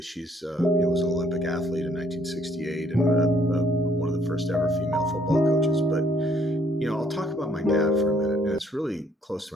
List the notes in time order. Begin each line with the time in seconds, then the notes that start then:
0.58 F3 C4 G4
0.63 G#4 D#5
2.94 A#2 F3 C4 C#4
2.99 G#4 D5
3.07 D#5
4.54 D#5
4.93 A#5
5.29 D#3 C#4 E4
5.34 G4 D#5
7.64 G#3 D#4 G4
7.69 A#4 C5